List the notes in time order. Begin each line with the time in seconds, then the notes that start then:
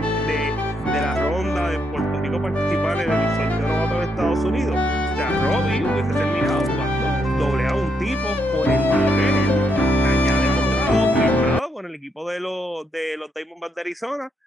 Already playing: A1 A2 E3 A3 C4 A4
0.02 A4 A5
0.58 G4 G5
0.84 D2 D3 A3 C4 F#4 F#5
1.15 E4 E5
1.42 D4 D5
1.96 G1 G2 D3 G3 B3 G4
2.55 D4 D5
2.94 G4 G5
3.05 A1 A2 E3 A3 C4 E4 G4
3.10 E5
3.50 F4 F5
3.63 G4 G5
4.17 D2 D3 F#3 A3 D4
4.22 A4
4.73 F#4 F#5
5.14 A4 A5
5.27 G1 G2 E3 G3 C4 G4 G5
5.32 G4
5.70 A4 A5
5.83 G1 G2 D3 A3 B3 B4
5.87 G4
6.12 D4 D5
6.39 C2 C3 D3 G3 C4
6.43 E4
6.68 A4 A5
6.81 G4 G5
7.23 C4 C5
8.09 D5
8.39 C5
8.64 C2 C3 D3 G3 C4 D4 E4 E5
8.90 G1 G2 D3 G3 C4 D4 E4
9.07 D5
9.49 C5
9.70 E5
9.76 C2 C3 D3 G3 C4 D4 E4 D5
10.87 A1 A2 C3 G3 A3 C4 E4 G4 E5
11.13 E1 E2 C3 G3 A3 C4 G4
11.17 E4
11.28 C5